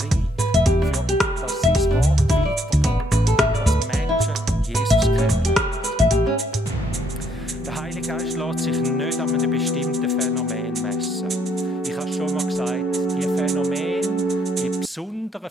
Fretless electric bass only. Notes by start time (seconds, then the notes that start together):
0.12 E1
0.54 E1
0.66 E2
0.93 B1
1.63 E1
2.02 D2
2.30 D2
2.73 D2
2.84 A1
3.12 A1
3.39 A1
3.66 D2
4.48 A1
4.91 A1
5.02 A2
5.30 E1
6.00 A1
6.11 A1